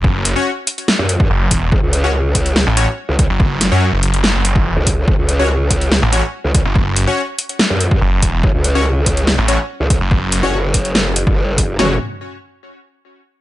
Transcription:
<<
  \new Staff \with { instrumentName = "Supersaw synth" } { \time 4/4 \key fis \phrygian \tempo 4 = 143 r8. <cis' fis' cis''>16 r2. | r8. <cis' fis' cis''>16 r4. <cis' fis' cis''>16 r4 r16 | r8. <cis' fis' cis''>16 r2. | r8. <cis' fis' cis''>16 r4. <cis' fis' cis''>16 r4 r16 |
r8. <cis' fis' cis''>16 r2. | r8. <cis' fis' cis''>16 r4. <cis' fis' cis''>16 r4 r16 | r8. <cis' fis' cis''>16 r2. | <cis' fis' cis''>8 r2. r8 | }
  \new Staff \with { instrumentName = "Wobble bass" } { \clef bass \time 4/4 \key fis \phrygian r2 r16 fis,8. r4 | fis,,16 cis,2 r4 cis,8 r16 | r2. r16 cis,8. | fis,,16 cis,2 r4 cis,8 r16 |
r2 r16 fis,8. r4 | fis,,16 cis,2 r4 cis,8 r16 | r8. fis,,2 g,,4~ g,,16 | fis,,8 r2. r8 | }
  \new Staff \with { instrumentName = "Detuned saw bass" } { \clef bass \time 4/4 \key fis \phrygian fis,,8. r2 r16 fis,,8 e,,8 | r2 r16 a,,8 r4 fis,,16~ | fis,,8. fis,8 fis,,4 fis,,4 r8. | r2 r16 a,,8 r4 fis,,16~ |
fis,,8. r2 r16 fis,,8 e,,8 | r2 r16 a,,8 r4 fis,,16~ | fis,,8. r2. r16 | r1 | }
  \new DrumStaff \with { instrumentName = "Drums" } \drummode { \time 4/4 bd8 hh8 r8 hh16 hh16 sn8 hh16 bd16 r8 <hh bd>8 | bd8 hh8 r8 <hh bd>16 hh16 sn8 hh8 r8 <hh bd>8 | bd8 <hh sn>8 r8 hh16 hh16 sn8 hh16 bd16 r8 <hh bd>8 | bd8 hh8 r8 <hh bd>16 hh16 sn8 hh8 r8 <hh bd>8 |
bd8 hh8 r8 hh16 hh16 sn8 hh16 bd16 r8 <hh bd>8 | bd8 hh8 r8 <hh bd>16 hh16 sn8 hh8 r8 <hh bd>8 | bd8 hh8 r8 <hh bd>16 hh16 sn8 hh16 bd16 r8 <hh bd>8 | <sn tomfh>4 r4 r4 r4 | }
>>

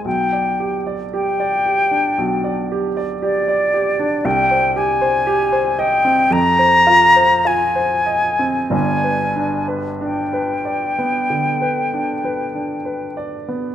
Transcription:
<<
  \new Staff \with { instrumentName = "Flute" } { \time 4/4 \key g \phrygian \tempo 4 = 55 g''8. r16 g''4. r8 d''4 | g''8 aes''4 g''8 bes''4 aes''4 | aes''8. r16 g''2~ g''8 r8 | }
  \new Staff \with { instrumentName = "Grand piano" } { \time 4/4 \key g \phrygian b,,16 d''16 g'16 d''16 g'16 d''16 g'16 d'16 b,,16 d''16 g'16 d''16 g'16 d''16 g'16 d'16 | c,16 c''16 g'16 c''16 g'16 c''16 ees''16 c'16 f,16 c''16 f'16 c''16 f'16 c''16 ees''16 c'16 | <g,, g,>16 b'16 d'16 b'16 d'16 b'16 d''16 b16 d16 b'16 d'16 b'16 d'16 b'16 d''16 b16 | }
>>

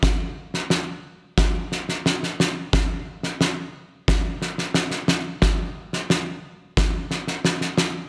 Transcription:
\new DrumStaff \with { instrumentName = "Drums" } \drummode { \time 4/4 \tempo 4 = 89 <bd sn>8. sn16 sn4 <bd sn>8 sn16 sn16 sn16 sn16 sn8 | <bd sn>8. sn16 sn4 <bd sn>8 sn16 sn16 sn16 sn16 sn8 | <bd sn>8. sn16 sn4 <bd sn>8 sn16 sn16 sn16 sn16 sn8 | }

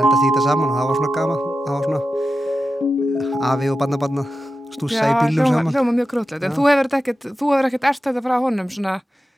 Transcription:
\new Staff \with { instrumentName = "Celesta" } { \time 3/4 \key cis \minor \tempo 4 = 58 << { <gis'' bis''>4 <gis'' cis'''>4. r8 | <cis' gis' e'' gis''>2.~ | <cis' gis' e'' gis''>2. | } \\ { \tuplet 3/2 { cis'8 gis'8 e''8 gis'8 cis''8 b'8 cis''8 gis'8 cis''8 } | r2. | r2. | } >> }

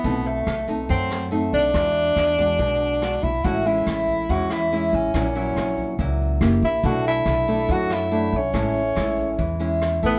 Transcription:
<<
  \new Staff \with { instrumentName = "Tenor saxophone" } { \time 4/4 \key a \major \tempo 4 = 141 b8 a4 r8 c'4 r8 d'8~ | d'2.~ d'8 e'8 | fis'8 e'4. fis'8 e'4 cis'8~ | cis'2~ cis'8 r4 e'8 |
fis'8 e'4. fis'8 e'4 cis'8~ | cis'2~ cis'8 r4 b8 | }
  \new Staff \with { instrumentName = "Nylon-string guitar" } { \time 4/4 \key a \major << { <a c' dis'>4 r8 <a c' dis'>4. <a c' dis'>4 | <gis d' fis'>4. <gis d' fis'>4. <gis d' fis'>8 r8 | <gis cis' e'>8 <gis cis' e'>4. <gis cis' e'>4 <gis cis' e'>4 | <fis cis' e'>8 <fis cis' e'>4. <fis cis' e'>4 <ais e' g'>4 |
<a d' e'>4. <a d' e'>4. <a d' e'>8 r8 | <gis cis' e'>8 r8 <gis cis' e'>4. <gis cis' e'>4 <a e'>8 | } \\ { b,2 fis2 | e2 b,2 | a,2 e2 | ais,2 ais,4 r4 |
b,2 fis2 | a,2 e2 | } >> }
  \new Staff \with { instrumentName = "Upright bass" } { \clef bass \time 4/4 \key a \major b,,4 b,,4 fis,4. b,,8 | e,4 e,4 b,,4. b,,8 | a,,4 a,,4 e,4. a,,8 | ais,,4 ais,,4 cis,4 fis,,8 ais,,8 |
b,,4 b,,4 fis,4. b,,8 | a,,4 a,,4 e,4. a,,8 | }
  \new DrumStaff \with { instrumentName = "Drums" } \drummode { \time 4/4 <hh bd>8 hh8 <hh ss>8 <hh bd>8 <hh bd>8 <hh ss>8 hh8 <hh bd>8 | <hh bd ss>8 hh8 <hh ss>8 <hh bd>8 <hh bd>8 hh8 <hh ss>8 <hh bd>8 | <hh bd>8 hh8 <hh ss>8 <hh bd>8 <hh bd>8 <hh ss>8 hh8 <hh bd>8 | <hh bd ss>8 hh8 <hh ss>8 <hh bd>8 <hh bd>8 hh8 <hh ss>8 <hh bd>8 |
<hh bd>8 hh8 <hh ss>8 <hh bd>8 <hh bd>8 <hh ss>8 hh8 <hh bd>8 | <hh bd ss>8 hh8 <hh ss>8 <hh bd>8 <hh bd>8 hh8 <hh ss>8 <hh bd>8 | }
>>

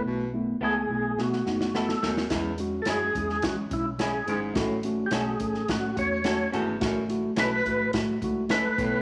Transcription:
<<
  \new Staff \with { instrumentName = "Tonewheel organ" } { \time 4/4 \key fis \dorian \tempo 4 = 106 r4 gis'4 fis'4 a'8. r16 | r8. r32 a'32 gis'4 fis'8 e'8 gis'8. r16 | r8. r32 g'32 gis'4 fis'8 cis''4 r8 | r4 b'4 r4 b'4 | }
  \new Staff \with { instrumentName = "Clean electric guitar" } { \time 4/4 \key fis \dorian r4 <b e' a'>8 r4. <b e' a'>8 r8 | r4 <cis' e' gis'>8 r4. <cis' e' gis'>8 r8 | r4 <cis' fis' a'>8 r4. <cis' fis' a'>8 <cis' fis' a'>8 | r4 <cis' e' a'>8 r4. <cis' e' a'>8 r8 | }
  \new Staff \with { instrumentName = "Tine electric piano" } { \time 4/4 \key fis \dorian <a b e'>8 <a b e'>8 <a b e'>8 <a b e'>8 <a b e'>8 <a b dis'>8 <a b fis'>8 <a b e'>8 | <gis cis' e'>8 <gis cis' fis'>8 <gis cis' fis'>8 <gis cis' e'>8 <gis cis' e'>8 <gis cis' e'>8 <gis cis' e'>8 <gis cis' e'>8 | <a cis' fis'>8 <a cis' fis'>8 <a cis' fis'>8 <a cis' a'>8 <a cis' fis'>8 <a cis' fis'>8 <a cis' fis'>8 <a cis' fis'>8 | <a e' fis'>8 <a e' fis'>8 <a e' fis'>8 <a e' fis'>8 <a e' fis'>8 <a e' fis'>8 <a e' a'>8 <a b e'>8 | }
  \new Staff \with { instrumentName = "Baritone saxophone" } { \clef bass \time 4/4 \key fis \dorian b,8 r2. fis,8 | e,8 r2. gis,8 | a,8 r2. e,8 | fis,8 r2. a,8 | }
  \new Staff \with { instrumentName = "Fingered electric bass" } { \clef bass \time 4/4 \key fis \dorian b,,4 cis,8 b,,8 b,8 fis,,4 dis,8 | e,4 fis,8 e,8 e8 b,,4 gis,,8 | a,,4 b,,8 a,,8 a,8 e,4 gis,,8 | a,,4 b,,8 a,,8 a,8 cis,4 b,,8 | }
  \new DrumStaff \with { instrumentName = "Drums" } \drummode { \time 4/4 r4 r4 sn16 sn16 sn16 sn16 sn16 sn16 sn16 sn16 | <hh bd sn>8 hh8 <hh sn>8 <hh bd>16 sn16 <hh bd sn>8 <hh bd>8 <hh sn>8 hh8 | <hh bd sn>8 hh8 <hh sn>8 <hh bd>16 sn16 <hh bd sn>8 <hh bd>8 <hh sn>8 hh8 | <hh bd sn>8 hh8 <hh sn>8 <hh bd>8 <hh bd sn>8 <hh bd>8 <hh sn>8 <hh bd>8 | }
>>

